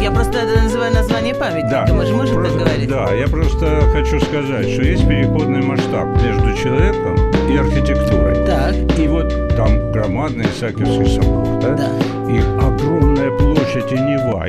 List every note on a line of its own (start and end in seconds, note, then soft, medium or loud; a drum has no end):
0.00 0.26 G1 medium
0.00 1.41 A2 medium
0.00 1.42 A3 medium
0.00 1.44 C#4 medium
0.00 0.33 G4 medium
0.00 1.46 G4 medium
0.00 1.48 B4 medium
0.00 1.45 F#5 medium
0.15 kick medium
0.15 closed hi-hat medium
0.15 shaker soft
0.32 0.71 A4 loud
0.32 closed hi-hat medium
0.32 shaker medium
0.55 kick loud
0.55 shaker soft
0.70 1.09 B4 medium
0.70 closed hi-hat medium
0.93 kick loud
0.93 closed hi-hat medium
0.93 shaker soft
1.09 1.50 C#5 medium
1.09 snare loud
1.09 closed hi-hat medium
1.09 shaker medium
1.34 closed hi-hat soft
1.34 shaker soft
1.48 1.90 E5 loud
1.48 closed hi-hat medium
1.48 shaker medium
1.71 closed hi-hat soft
1.71 shaker soft
1.81 4.53 A2 medium
1.81 4.55 A3 medium
1.87 3.24 A1 medium
1.87 4.56 C4 medium
1.87 2.80 C5 medium
1.87 kick medium
1.87 closed hi-hat medium
1.87 shaker medium
1.91 4.58 G4 medium
1.91 4.60 A4 medium
2.10 closed hi-hat soft
2.10 shaker medium
2.27 closed hi-hat medium
2.49 closed hi-hat soft
2.49 shaker soft
2.65 snare loud
2.65 closed hi-hat medium
2.65 shaker medium
2.89 closed hi-hat soft
2.89 shaker soft
3.05 3.21 B4 medium
3.05 closed hi-hat medium
3.05 shaker soft
3.26 4.17 C2 medium
3.26 kick medium
3.26 closed hi-hat medium
3.26 shaker soft
3.42 4.56 A4 medium
3.42 kick medium
3.42 closed hi-hat medium
3.42 shaker medium
3.66 closed hi-hat soft
3.66 shaker medium
3.81 kick loud
3.81 closed hi-hat medium
4.05 closed hi-hat soft
4.05 shaker soft
4.20 snare loud
4.20 closed hi-hat medium
4.20 shaker medium
4.45 closed hi-hat soft
4.45 shaker medium
4.57 4.92 A2 medium
4.57 4.98 A3 medium
4.57 4.98 C4 medium
4.57 shaker medium
4.62 5.00 G4 medium
4.62 5.01 B4 medium
4.62 closed hi-hat medium
4.83 4.97 E1 medium
4.83 kick medium
4.83 closed hi-hat medium
4.83 shaker soft
4.93 7.26 A2 medium
4.93 7.28 G3 medium
4.93 5.01 D#4 medium
4.99 5.33 A1 medium
4.99 7.29 C4 medium
4.99 7.31 D4 medium
4.99 5.38 E4 medium
4.99 kick medium
4.99 closed hi-hat medium
5.06 7.32 B4 medium
5.23 closed hi-hat soft
5.39 5.80 F#4 medium
5.39 closed hi-hat medium
5.62 closed hi-hat soft
5.78 6.57 G4 medium
5.78 snare loud
5.78 closed hi-hat medium
6.15 6.49 G1 medium
6.15 kick medium
6.15 snare soft
6.15 closed hi-hat medium
6.39 kick medium
6.39 closed hi-hat soft
6.56 7.36 A4 loud
6.56 closed hi-hat medium
6.79 kick loud
6.93 closed hi-hat medium
7.17 kick loud
7.17 closed hi-hat soft
7.30 8.00 C2 medium
7.30 8.09 C3 medium
7.30 8.10 G3 medium
7.30 8.10 D4 medium
7.30 7.71 A#4 loud
7.30 closed hi-hat medium
7.34 8.12 D#4 medium
7.34 8.13 A#4 medium
7.34 snare loud
7.57 closed hi-hat soft
7.72 8.85 D5 loud
7.72 closed hi-hat medium
7.95 closed hi-hat medium
8.04 10.76 B2 medium
8.04 10.78 A3 medium
8.11 9.47 B1 loud
8.11 10.80 D4 medium
8.11 10.81 F#4 medium
8.11 kick loud
8.11 closed hi-hat medium
8.18 8.22 A#4 medium
8.24 10.86 B4 medium
8.35 closed hi-hat soft
8.51 closed hi-hat medium
8.73 closed hi-hat soft
8.89 10.42 D5 medium
8.89 snare loud
8.89 closed hi-hat medium
9.30 closed hi-hat medium
9.50 10.40 A1 medium
9.50 kick medium
9.50 closed hi-hat medium
9.66 kick medium
9.66 closed hi-hat medium
10.03 closed hi-hat medium
10.28 closed hi-hat soft
10.43 snare loud
10.43 closed hi-hat medium
10.68 closed hi-hat soft
10.76 13.87 A2 medium
10.76 13.89 A3 medium
10.81 11.51 A1 medium
10.81 13.90 C#4 medium
10.81 13.92 F#5 medium
10.81 closed hi-hat medium
10.87 13.93 G4 medium
10.87 13.94 B4 medium
11.05 kick medium
11.05 closed hi-hat soft
11.22 11.97 E4 medium
11.22 kick medium
11.22 closed hi-hat medium
11.22 shaker medium
11.45 closed hi-hat soft
11.45 shaker medium
11.61 closed hi-hat medium
11.83 closed hi-hat soft
11.83 shaker soft
12.00 12.81 G4 medium
12.00 snare loud
12.00 closed hi-hat medium
12.00 shaker medium
12.24 shaker medium
12.38 12.72 G1 loud
12.38 kick medium
12.38 snare soft
12.38 closed hi-hat medium
12.38 shaker soft
12.61 kick medium
12.61 closed hi-hat medium
12.61 shaker soft
12.78 13.19 A4 loud
12.78 closed hi-hat medium
12.78 shaker medium
13.02 kick loud
13.02 shaker medium
13.16 13.55 B4 medium
13.16 closed hi-hat medium
13.40 kick medium
13.40 closed hi-hat medium
13.40 shaker soft
13.55 13.97 C#5 loud
13.55 snare loud
13.55 closed hi-hat medium
13.55 shaker medium
13.80 closed hi-hat soft
13.80 shaker medium
13.95 14.32 E5 loud
13.95 closed hi-hat medium
13.95 shaker soft
14.18 closed hi-hat soft
14.18 shaker soft
14.27 14.32 A2 medium